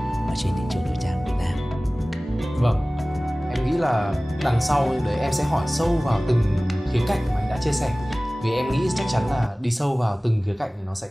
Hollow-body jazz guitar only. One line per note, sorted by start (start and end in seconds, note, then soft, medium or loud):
0.00 1.23 A3 medium
0.00 1.24 D4 medium
0.00 1.24 F#4 medium
0.00 1.25 B4 medium
1.26 1.52 A3 medium
1.26 1.53 D4 medium
1.26 1.53 F#4 medium
1.26 1.53 B4 medium
1.54 2.37 A3 medium
1.54 2.38 D4 medium
1.54 2.39 F#4 medium
1.58 2.39 B4 medium
2.39 3.51 F#3 medium
2.39 3.52 D4 medium
2.39 3.53 E4 medium
2.44 3.54 C5 loud
3.53 4.37 F#3 medium
3.53 4.38 D4 medium
3.53 4.39 E4 medium
3.58 4.39 C5 medium
4.39 5.80 F#3 medium
4.39 5.81 D4 medium
4.39 5.82 E4 medium
4.44 5.82 C5 medium
5.83 6.09 F#3 medium
5.83 6.09 D4 medium
5.83 6.10 E4 medium
5.83 6.10 C5 medium
6.10 6.94 F#3 medium
6.10 6.95 D4 medium
6.10 6.96 E4 medium
6.15 6.96 C5 loud
6.96 8.08 A3 loud
6.96 8.09 D4 medium
6.96 8.10 F#4 medium
7.01 8.11 B4 loud
8.10 8.94 A3 medium
8.10 8.95 D4 medium
8.10 8.96 F#4 medium
8.15 8.96 B4 medium
8.96 9.46 A3 medium
8.96 9.46 D4 medium
8.96 9.46 F#4 medium
9.00 9.46 B4 medium